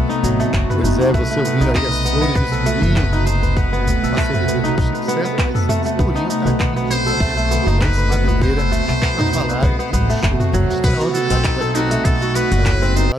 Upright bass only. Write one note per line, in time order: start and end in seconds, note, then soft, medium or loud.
0.23 0.42 A1 medium
0.53 0.63 F#1 medium
0.83 0.94 F#1 medium
1.14 1.24 B1 medium
1.61 2.26 B1 medium
2.35 2.72 B1 medium
2.82 3.93 F#1 loud
4.03 4.69 B1 medium
4.78 4.88 B1 medium
5.99 6.09 B1 medium
6.45 7.11 B1 medium
7.20 7.57 B1 medium
7.67 8.78 F#1 loud
8.88 9.54 B1 medium
9.62 9.72 B1 medium
9.93 10.12 A1 medium
10.23 10.33 F#1 medium
10.53 10.63 F#1 medium
10.84 10.94 B1 medium
11.30 11.96 B1 medium
12.05 12.41 B1 medium
12.52 13.12 F#1 loud